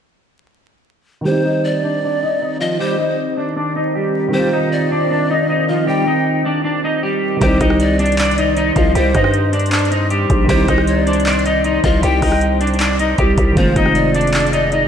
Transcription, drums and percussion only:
7.41 kick, closed hi-hat
7.61 kick, cross-stick, closed hi-hat
7.70 cross-stick
7.80 closed hi-hat
7.99 closed hi-hat
8.06 closed hi-hat
8.12 closed hi-hat
8.18 clap, closed hi-hat
8.25 closed hi-hat
8.31 closed hi-hat
8.38 closed hi-hat
8.57 closed hi-hat
8.76 kick, closed hi-hat
8.95 closed hi-hat
9.15 kick, cross-stick, closed hi-hat
9.24 cross-stick
9.34 closed hi-hat
9.53 closed hi-hat
9.59 closed hi-hat
9.66 closed hi-hat
9.72 clap, closed hi-hat
9.79 closed hi-hat
9.85 closed hi-hat
9.92 closed hi-hat
10.10 closed hi-hat
10.30 kick, closed hi-hat
10.49 kick, closed hi-hat
10.68 kick, cross-stick, closed hi-hat
10.78 cross-stick
10.87 closed hi-hat
11.07 closed hi-hat
11.13 closed hi-hat
11.20 closed hi-hat
11.26 clap, closed hi-hat
11.33 closed hi-hat
11.39 closed hi-hat
11.46 closed hi-hat
11.64 closed hi-hat
11.84 kick, closed hi-hat
12.03 closed hi-hat
12.22 kick, cross-stick, open hi-hat
12.32 cross-stick
12.41 closed hi-hat
12.61 closed hi-hat
12.67 closed hi-hat
12.74 closed hi-hat
12.80 clap, closed hi-hat
12.99 closed hi-hat
13.18 kick, closed hi-hat
13.38 kick, closed hi-hat
13.57 kick, closed hi-hat
13.76 kick, cross-stick, closed hi-hat
13.86 cross-stick
13.95 closed hi-hat
14.15 closed hi-hat
14.21 closed hi-hat
14.27 closed hi-hat
14.34 clap, closed hi-hat
14.40 closed hi-hat
14.47 closed hi-hat
14.53 closed hi-hat
14.72 closed hi-hat

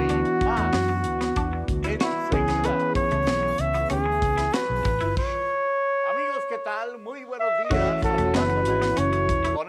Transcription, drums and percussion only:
0.09 closed hi-hat
0.25 closed hi-hat
0.41 kick, closed hi-hat
0.57 closed hi-hat
0.73 snare, closed hi-hat
0.88 closed hi-hat
1.04 closed hi-hat
1.21 snare, closed hi-hat
1.36 kick, closed hi-hat
1.68 kick, closed hi-hat
1.84 closed hi-hat
2.00 snare, closed hi-hat
2.32 kick, closed hi-hat
2.48 snare, closed hi-hat
2.64 closed hi-hat
2.80 closed hi-hat
2.95 kick, closed hi-hat
3.11 closed hi-hat
3.27 snare, closed hi-hat
3.58 closed hi-hat
3.75 closed hi-hat
3.90 closed hi-hat
4.22 kick, closed hi-hat
4.38 snare, closed hi-hat
4.54 snare, closed hi-hat
4.85 kick, closed hi-hat
5.01 closed hi-hat
5.17 kick, crash
7.71 kick, crash
8.02 kick, closed hi-hat
8.18 closed hi-hat
8.34 snare, closed hi-hat
8.50 closed hi-hat
8.65 closed hi-hat
8.82 snare, closed hi-hat
8.97 closed hi-hat
9.13 closed hi-hat
9.29 kick, closed hi-hat
9.44 closed hi-hat

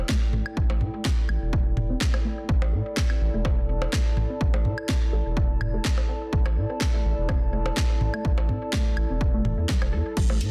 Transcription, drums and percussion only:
0.09 kick, snare
0.33 mid tom
0.46 claves
0.57 kick
0.70 percussion blips
0.81 mid tom
1.05 kick, snare
1.29 claves
1.53 kick
1.77 mid tom
2.01 kick, snare
2.14 percussion blips, claves
2.49 kick
2.62 percussion blips
2.97 kick, snare
3.10 claves
3.45 kick, percussion blips
3.82 percussion blips
3.93 kick, snare, claves
4.17 mid tom
4.41 kick
4.54 percussion blips
4.65 mid tom
4.78 claves
4.89 kick, snare
5.37 kick
5.61 mid tom, claves
5.85 kick, snare
5.98 percussion blips
6.33 kick
6.46 percussion blips, claves
6.81 kick, snare
7.29 kick, percussion blips, claves
7.66 percussion blips
7.77 kick, snare
8.01 mid tom
8.14 claves
8.25 kick
8.38 percussion blips
8.49 mid tom
8.73 kick, snare
8.97 claves
9.21 kick
9.45 mid tom
9.69 kick, snare
9.82 percussion blips, claves
10.17 kick, crash
10.30 percussion blips
10.41 open hi-hat

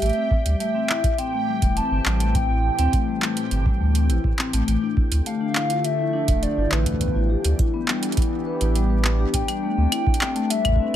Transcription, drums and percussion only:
0.02 closed hi-hat
0.06 closed hi-hat
0.09 closed hi-hat
0.13 closed hi-hat
0.31 kick
0.46 closed hi-hat
0.60 closed hi-hat
0.89 clap
1.04 kick, closed hi-hat
1.18 closed hi-hat
1.62 kick, closed hi-hat
1.77 closed hi-hat
2.06 clap
2.20 closed hi-hat
2.35 kick, closed hi-hat
2.79 closed hi-hat
2.93 kick, closed hi-hat
3.22 clap
3.37 closed hi-hat
3.51 closed hi-hat
3.66 kick
3.95 closed hi-hat
4.10 closed hi-hat
4.24 kick
4.39 clap
4.53 closed hi-hat
4.68 closed hi-hat
4.97 kick
5.12 closed hi-hat
5.26 closed hi-hat
5.55 clap
5.70 closed hi-hat
5.84 closed hi-hat
6.28 kick, closed hi-hat
6.43 closed hi-hat
6.72 clap
6.86 kick, closed hi-hat
6.94 kick
7.01 kick, closed hi-hat
7.08 kick
7.45 closed hi-hat
7.59 kick, closed hi-hat
7.88 clap
8.03 closed hi-hat
8.12 closed hi-hat
8.17 kick, closed hi-hat
8.22 closed hi-hat
8.61 closed hi-hat
8.75 closed hi-hat
9.05 clap
9.34 kick, closed hi-hat
9.48 closed hi-hat, claves
9.92 closed hi-hat, claves
10.07 kick
10.14 closed hi-hat
10.21 clap, claves
10.36 closed hi-hat
10.50 closed hi-hat
10.65 kick, closed hi-hat, claves
10.69 kick
10.72 kick
10.76 kick

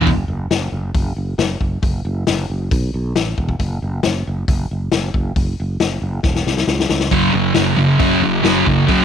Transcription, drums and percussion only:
0.07 kick, open hi-hat
0.51 snare, open hi-hat
0.95 kick, open hi-hat
1.39 snare, open hi-hat
1.61 kick
1.83 kick, open hi-hat
2.27 snare, open hi-hat
2.71 kick, open hi-hat
3.16 snare, open hi-hat
3.38 kick
3.49 kick
3.59 kick, open hi-hat
4.03 snare, open hi-hat
4.48 kick, open hi-hat
4.92 snare, open hi-hat
5.14 kick
5.36 kick, open hi-hat
5.80 snare, open hi-hat
6.23 kick, snare
6.35 snare
6.47 snare
6.57 snare
6.68 snare
6.80 snare
6.89 snare
7.00 snare
7.11 kick, open hi-hat
7.54 snare, open hi-hat
8.00 kick, open hi-hat
8.44 snare, open hi-hat
8.66 kick
8.88 kick, open hi-hat

